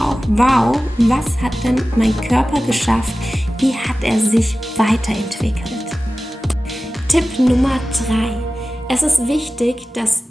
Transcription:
Already playing: fingered electric bass A#1, ambient pad A#4 F5 C6, sub drop
0.11 synth stab G#3 C4 C#4 D#4, closed hi-hat
0.23 kick, closed hi-hat, high conga
0.37 synth stab G#3 C4 C#4 D#4
0.49 fingered electric bass A#2, open hi-hat
0.63 synth stab G#3 C4 C#4 G4, high conga
0.75 kick, clap, closed hi-hat
1.00 fingered electric bass A#1, open hi-hat, high conga
1.26 kick, closed hi-hat
1.40 low conga
1.52 fingered electric bass A#1, open hi-hat, high conga
1.66 synth stab G#3 C4 C#4 D#4, closed hi-hat
1.78 kick, clap, closed hi-hat
1.92 synth stab G#3 C4 C#4 D#4, high conga
2.04 fingered electric bass A#1, open hi-hat
2.18 synth stab G#3 C4 C#4 D#4, closed hi-hat
2.30 kick, closed hi-hat, high conga
2.44 synth stab G#3 C4 C#4 D#4
2.56 fingered electric bass A#2, open hi-hat
2.69 synth stab G#3 C4 C#4 G4, high conga
2.82 kick, clap, closed hi-hat
2.96 kick
3.07 fingered electric bass A#1, open hi-hat, high conga
3.33 ambient pad D#4, kick, closed hi-hat
3.47 low conga
3.59 open hi-hat, high conga
3.73 closed hi-hat
3.85 kick, clap, closed hi-hat
3.99 high conga
4.11 open hi-hat
4.25 closed hi-hat
4.37 kick, closed hi-hat, high conga
4.63 open hi-hat
4.77 high conga
4.89 kick, clap, closed hi-hat
5.14 open hi-hat, high conga
5.40 kick, closed hi-hat
5.55 low conga
5.66 open hi-hat, high conga
5.80 closed hi-hat
5.92 kick, clap, closed hi-hat
6.06 high conga
6.18 open hi-hat
6.32 closed hi-hat
6.44 kick, closed hi-hat, high conga
6.70 open hi-hat
6.83 high conga
6.95 kick, clap, closed hi-hat
7.10 kick
7.21 open hi-hat, high conga
7.36 open hi-hat
7.46 fingered electric bass A#1, synth stab G#3 C4 C#4 D#4, ambient pad A#4, kick, crash, impact
7.56 ambient pad F5
7.64 ambient pad C6

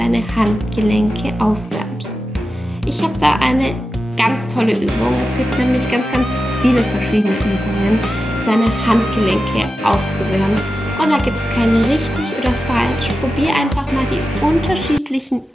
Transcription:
Already playing: fingered electric bass A#1, overdriven electric guitar A#2 F3
0.13 closed hi-hat
0.29 fingered electric bass A#1, kick
0.45 overdriven electric guitar A#2 G3, snare, closed hi-hat
0.60 fingered electric bass A#1, kick
0.76 overdriven electric guitar A#2 G3, closed hi-hat
0.92 closed hi-hat
1.07 overdriven electric guitar A#2 F3, closed hi-hat
1.40 closed hi-hat
1.71 overdriven electric guitar A#2 G3, snare, closed hi-hat
2.04 overdriven electric guitar A#2 G3, closed hi-hat
2.35 fingered electric bass F2, overdriven electric guitar A#2 F3, kick, closed hi-hat
2.67 closed hi-hat
2.83 fingered electric bass A#2, kick, closed hi-hat
2.99 overdriven electric guitar A#2 G3, snare, closed hi-hat
3.15 fingered electric bass A#1, kick
3.31 overdriven electric guitar A#2 G3, closed hi-hat
3.47 closed hi-hat
3.63 overdriven electric guitar A#2 F3, closed hi-hat
3.94 fingered electric bass A#2, kick, closed hi-hat
4.11 snare
4.26 overdriven electric guitar A#2 G3, snare
4.57 overdriven electric guitar A#2 G3, snare
4.73 snare
4.88 fingered electric bass C2, overdriven electric guitar C3 G3 C4 D#4, kick, crash
5.21 open hi-hat
5.36 overdriven electric guitar G3 C4 D#4
5.51 overdriven electric guitar C3 G3 C4 D#4, lead electric guitar G5, snare, open hi-hat
5.83 overdriven electric guitar C3 G3 C4 D#4, open hi-hat
6.00 muted overdriven electric guitar stroke
6.15 fingered electric bass C2, lead electric guitar D#5, kick, open hi-hat
6.30 overdriven electric guitar G3 C4 D#4
6.46 overdriven electric guitar C3 G3 C4 D#4, open hi-hat
6.61 overdriven electric guitar G3 C4 D#4, lead electric guitar D5
6.76 overdriven electric guitar C3 G3 C4 D#4, lead electric guitar G5, snare, open hi-hat
7.09 muted overdriven electric guitar stroke, open hi-hat
7.25 overdriven electric guitar G3 C4 D#4
7.40 fingered electric bass A#1, overdriven electric guitar C3 G3 C4 D#4, lead electric guitar G5, kick, open hi-hat
7.72 open hi-hat
7.89 overdriven electric guitar G3 C4 D#4
8.03 overdriven electric guitar C3 G3 C4 D#4, lead electric guitar F5, snare, open hi-hat
8.35 overdriven electric guitar C3 G3 C4 D#4, open hi-hat
8.52 lead electric guitar D#5, muted overdriven electric guitar stroke
8.67 fingered electric bass C2, lead electric guitar D#5, kick, open hi-hat
8.83 overdriven electric guitar G3 C4 D#4
8.98 overdriven electric guitar C3 G3 C4 D#4, open hi-hat
9.14 overdriven electric guitar G3 C4 D#4
9.30 overdriven electric guitar C3 G3 C4 D#4, lead electric guitar C5, snare, open hi-hat
9.62 lead electric guitar G5, muted overdriven electric guitar stroke, snare, open hi-hat
9.78 overdriven electric guitar G3 C4 D#4
9.92 fingered electric bass G1, overdriven electric guitar G2 D3 G3 A#3 D4, lead electric guitar G5, kick, open hi-hat
10.25 open hi-hat
10.40 overdriven electric guitar G3 A#3 D4
10.55 overdriven electric guitar G2 D3 G3 A#3 D4, lead electric guitar F5, snare, open hi-hat
10.87 overdriven electric guitar D3 G3 A#3 D4, open hi-hat
11.04 muted overdriven electric guitar stroke
11.19 fingered electric bass G1, lead electric guitar F5, kick, open hi-hat
11.35 overdriven electric guitar G3 A#3 D4
11.50 overdriven electric guitar D3 G3 A#3 D4, open hi-hat
11.66 overdriven electric guitar G3 A#3 D4
11.82 overdriven electric guitar G2 D3 G3 A#3 D4, lead electric guitar G5, snare, open hi-hat
12.14 lead electric guitar G5, muted overdriven electric guitar stroke, snare, open hi-hat
12.30 overdriven electric guitar G3 A#3 D4
12.44 fingered electric bass F1, overdriven electric guitar G2 D3 G3 A#3 D4, kick, open hi-hat
12.79 open hi-hat
12.92 overdriven electric guitar G3 A#3 D4
13.08 overdriven electric guitar G2 D3 G3 A#3 D4, snare, open hi-hat
13.39 overdriven electric guitar D3 G3 A#3 D4, open hi-hat
13.56 muted overdriven electric guitar stroke
13.72 fingered electric bass G1, kick, open hi-hat
13.87 overdriven electric guitar G3 A#3 D4
14.03 overdriven electric guitar D3 G3 A#3 D4, open hi-hat
14.19 overdriven electric guitar G3 A#3 D4
14.35 overdriven electric guitar G2 D3 G3 A#3 D4, snare
14.50 high tom
14.66 muted overdriven electric guitar stroke, mid tom
14.81 overdriven electric guitar G3 A#3 D4, floor tom

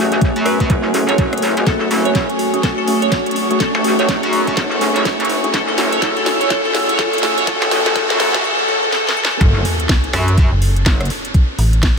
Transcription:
Already playing: wobble bass A1, synth stab A3 C#4 F#4 G#4, analog synth pad A3 F#4 G#5 F#6, riser
0.12 closed hi-hat
0.21 kick, closed hi-hat
0.36 wobble bass F#2, closed hi-hat
0.46 synth pluck B4, cross-stick, open hi-hat
0.60 synth stab A3 C#4 F#4 G#4, kick, closed hi-hat
0.70 wobble bass F#1, kick, closed hi-hat
0.94 synth stab A3 C#4 F#4 G#4, open hi-hat
1.09 wobble bass F#1, synth pluck C#5, closed hi-hat
1.18 wobble bass F#1, kick, closed hi-hat
1.33 cross-stick, closed hi-hat
1.38 closed hi-hat
1.42 open hi-hat
1.57 wobble bass G#1, closed hi-hat
1.67 wobble bass F#1, synth pluck A4, analog synth pad C#6, kick, snare, closed hi-hat
1.81 synth pluck A4
1.91 wobble bass F#1, synth stab A3 C#4 F#4 G#4, open hi-hat
2.05 synth pluck C#5, closed hi-hat
2.15 kick, snare, closed hi-hat
2.30 closed hi-hat
2.39 open hi-hat
2.54 synth stab A3 C#4 F#4 G#4, closed hi-hat
2.63 synth pluck A4, kick, snare, closed hi-hat
2.78 synth pluck A4
2.88 synth stab A3 C#4 F#4 G#4, open hi-hat
3.02 synth pluck C#5, closed hi-hat
3.12 kick, snare, closed hi-hat
3.26 closed hi-hat
3.31 closed hi-hat
3.36 open hi-hat
3.51 synth stab A3 C#4 F#4 G#4, closed hi-hat
3.60 synth pluck A4, kick, snare, closed hi-hat
3.75 wobble bass A1, synth pluck A4
3.84 synth stab A3 C#4 F#4 G#4, open hi-hat
3.99 synth pluck C#5, closed hi-hat
4.09 kick, snare, closed hi-hat
4.23 wobble bass F#2, closed hi-hat
4.33 open hi-hat
4.47 synth stab A3 C#4 F#4 G#4, kick, closed hi-hat
4.57 wobble bass F#1, synth pluck A4, kick, snare, closed hi-hat
4.72 synth pluck A4
4.81 synth stab A3 C#4 F#4 G#4, open hi-hat
4.96 wobble bass F#1, synth pluck C#5, closed hi-hat
5.05 kick, snare, closed hi-hat
5.20 wobble bass F#1, closed hi-hat
5.25 closed hi-hat
5.29 open hi-hat
5.44 synth stab A3 C#4 F#4 G#4, closed hi-hat
5.54 wobble bass F#1, synth pluck A4, analog synth pad E6, kick, snare, closed hi-hat
5.68 synth pluck A4
5.78 wobble bass F#1, synth stab A3 C#4 F#4 G#4, snare, open hi-hat
5.92 synth pluck C#5, closed hi-hat
6.02 synth pluck A4, kick, snare, closed hi-hat
6.17 synth pluck A4, closed hi-hat
6.26 synth stab A3 C#4 F#4 G#4, snare, open hi-hat
6.41 synth pluck C#5, closed hi-hat
6.50 synth pluck A4, kick, snare, closed hi-hat
6.65 synth pluck A4
6.75 synth stab A3 C#4 F#4 G#4, snare, open hi-hat
6.89 synth pluck C#5, closed hi-hat
6.99 synth pluck A4, kick, snare, closed hi-hat
7.13 synth pluck A4, closed hi-hat
7.18 closed hi-hat
7.23 synth stab A3 C#4 F#4 G#4, snare, open hi-hat
7.38 synth pluck C#5, closed hi-hat
7.47 synth stab A3 C#4 F#4 G#4, synth pluck A4, kick, snare, closed hi-hat
7.62 wobble bass A1, synth pluck A4, snare
7.71 synth stab A3 C#4 F#4 G#4, synth pluck A4, snare, open hi-hat
7.86 synth pluck A4, snare, closed hi-hat
7.96 synth stab A3 C#4 F#4 G#4, synth pluck A4, kick, snare, closed hi-hat
8.10 wobble bass F#2, synth pluck A4, snare, closed hi-hat
8.20 synth stab A3 C#4 F#4 G#4, synth pluck A4, snare, open hi-hat
8.34 synth pluck A4, kick, snare, closed hi-hat
8.44 synth pluck A4
8.59 synth pluck A4
8.68 synth pluck A4
8.83 synth pluck A4
8.92 synth pluck A4, snare
9.07 synth pluck A4, snare
9.17 synth pluck A4
9.25 snare
9.31 synth pluck A4
9.41 wobble bass F#1, analog synth pad F#4 C#5 G#5 A5, kick, closed hi-hat, sub drop
9.65 open hi-hat
9.80 closed hi-hat
9.89 kick, snare, closed hi-hat
10.04 closed hi-hat
10.13 wobble bass F#2, cross-stick, open hi-hat
10.28 closed hi-hat
10.38 kick, closed hi-hat
10.52 fm bass F#1
10.62 open hi-hat
10.76 closed hi-hat
10.86 wobble bass F#1, kick, snare, closed hi-hat
11.01 cross-stick, closed hi-hat
11.05 closed hi-hat
11.10 open hi-hat
11.25 closed hi-hat
11.34 kick, closed hi-hat
11.58 fm bass A1, open hi-hat
11.73 closed hi-hat
11.83 kick, snare, closed hi-hat

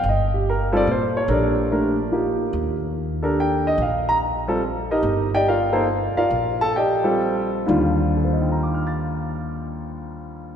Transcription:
0.04 upright bass G1
0.09 upright piano D#5
0.34 upright piano G4
0.50 upright piano A#4
0.72 upright piano G3 C4 F4 A4
0.77 upright piano D5
0.87 upright bass A#2
0.91 upright piano C5
1.17 upright piano C#5
1.28 upright bass A#1, upright piano D4 G4 A4 A#4
1.33 upright piano D5
1.71 upright piano A3 D4 G4 A#4
2.12 upright piano F3 A#3 D#4 G4
2.53 upright bass D#2
3.22 upright piano D4 G4 A4 A#4
3.40 upright piano G5
3.67 upright piano D#5
3.78 upright bass A#1
3.82 upright piano F5
4.09 upright piano A#5
4.48 upright piano G3 C4 F4 A4
4.91 upright piano D#4 G4 A#4 D#5
5.03 upright bass G1
5.34 upright piano G4 D5 D#5 G5
5.48 upright piano F4 A#4 D5 F5
5.73 upright piano A#3 D#4 A4 C5
6.16 upright piano F4 A#4 D5 F5, muted upright bass stroke
6.30 upright bass A#1
6.61 upright piano A4 A5
6.76 upright piano G4 D5 D#5 G5
7.04 upright piano G3 C4 F4 A4
7.66 upright piano D#2 D3 D#3 G3 F4, upright bass D#2
8.17 upright piano A4
8.25 upright piano C5
8.33 upright piano D#5
8.42 upright piano G5
8.52 upright piano A#5
8.63 upright piano D6
8.74 upright piano F6
8.87 upright piano A6

